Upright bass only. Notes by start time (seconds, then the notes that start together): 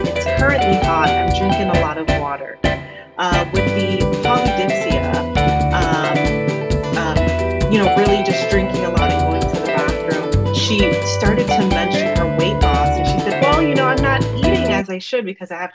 Already playing: E2
0.83 E2
1.73 E2
2.08 E2
2.64 E2
3.32 E2
3.54 G2
4.00 G3
4.90 E2
5.35 D2
5.80 D3
6.70 D2
7.16 E2
7.61 E3
8.52 B1
8.97 E2
9.42 E3
10.33 G2
10.80 G2
11.25 G3
12.15 D2
12.61 D2
13.98 A1
14.42 E2